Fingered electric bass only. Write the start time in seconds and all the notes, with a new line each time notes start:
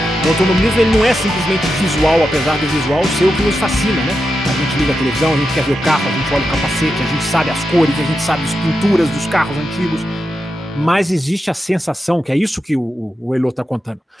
Already playing: A1
0.23 A1
0.59 F#1
0.94 G1
1.29 G1
1.65 G1
1.99 G1
2.36 G1
2.70 G1
3.05 D2
3.39 G1
3.74 C2
4.10 C2
4.45 C2
4.80 C2
5.15 C2
5.50 C2
5.84 G2
6.20 G#1
6.54 A1